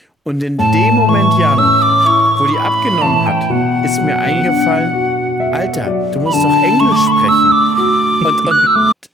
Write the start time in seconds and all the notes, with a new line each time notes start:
0.59 A2 A5
1.08 E3 C#6
1.57 C#4 E6
1.82 D6
2.05 E4 C#6
2.54 B5
3.02 E3 A5
3.27 G5
3.42 G5
3.50 B2 F#5
3.98 F#3
4.46 D4
4.93 F#4
5.40 E5
5.86 F#3 D5
6.26 B5
6.33 D3 A5
6.80 A3 C#6
6.92 D6
6.96 C#6
7.07 B5
7.12 C#6
7.29 D4 E6
7.52 D6
7.76 F#4 D6
8.51 F#6
8.67 E6
8.75 A3 D6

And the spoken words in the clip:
Und in dem Moment, Jan, wo die abgenommen hat, ist mir mhm. eingefallen, Alter, du musst doch Englisch sprechen. Und, und